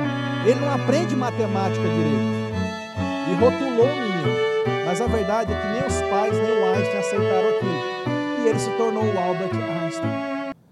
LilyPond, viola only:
\new Staff \with { instrumentName = "Viola" } { \time 6/8 \key a \mixolydian \tempo 4. = 47 cis'8 b8 gis8 a4. | r8 cis'8 e'8 fis'8 a'8 g'8 | r8 fis'8 g'8 a'8 b'8 a'8 | fis'8 d'8 g'8 fis'8 e'8 cis'8 | }